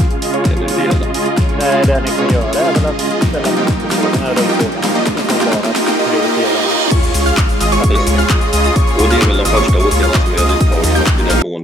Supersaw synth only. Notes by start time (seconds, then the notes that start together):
0.00 F4 G#4 F5
0.22 F4 G#4 D#5
0.34 F4 G#4 C#5
0.45 C#5
0.57 F4 G#4 C#5
0.80 F4 G#4 F5
0.91 F4 G#4 D#5
1.14 F4 G#4 D#5
1.26 F4 G#4 D#5
1.37 F4 G#4 C#5
1.72 F4 G#4 F5
1.84 F4 G#4 F5
2.07 F4 G#4 D#5
2.18 F4 G#4 C#5
2.30 F4 G#4 C#5
2.41 F4 G#4 C#5
2.64 F4 G#4 F5
2.76 F4 G#4 D#5
2.99 F4 G#4 D#5
3.10 F4 G#4 D#5
3.22 A#3 D#4 F4 G4 D#5
3.57 A#3 D#4 F4 G4 G5
3.68 A#3 D#4 F4 G4 G5
3.91 A#3 D#4 F4 G4 F5
4.03 A#3 D#4 F4 G4 D#5
4.14 A#3 D#4 D#5
4.49 A#3 D#4 F4 G4 G5
4.84 A#3 D#4 F4 G4 F5
4.95 A#3 D#4 F4 G4 D#5
5.07 A#3 D#4 G4 D#5
5.41 A#3 D#4 F4 G4 G5
5.53 A#3 D#4 F4 G4 D#5
5.87 A#3 D#4 F4 G4 G5
5.99 A#3 D#4 F4 G4 D#5
6.22 A#3 D#4 F4 G4 D#5
6.45 A#3 D#4 F4 G4 D#5
6.68 A#3 D#4 F4 G4 D#5
6.91 F4 G#4 C#5
7.26 F4 G#4 F5
7.61 F4 G#4 D#5
7.72 F4 G#4 C#5
7.84 F4 G#4 C#5
7.95 F4 G#4 C#5
8.18 F4 G#4 F5
8.30 F4 G#4
8.53 F4 G#4 D#5
8.64 F4 G#4 D#5
8.76 F4 G#4 C#5
9.11 F4 G#4 F5
9.22 F4
9.45 F4 G#4 D#5
9.57 F4 G#4 C#5
9.68 F4 G#4 C#5
9.80 F4 G#4 C#5
10.03 F4 G#4 F5
10.14 F4 G#4 D#5
10.37 F4 G#4 D#5
10.49 F4 G#4 D#5
10.60 A#3 D#4 F4 G4 D#5
10.95 A#3 D#4 F4 G4 G5
11.07 A#3 D#4 F4 G4 G5
11.30 A#3 D#4 F4 G4 F5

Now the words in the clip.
det är nu det gäller. Nej, det ni kan göra är väl att ställa motorsågarna, röjsågarna och sen bara prioritera planteringen. Precis. Och det är väl den första åtgärden som vi har vidtagit att i den mån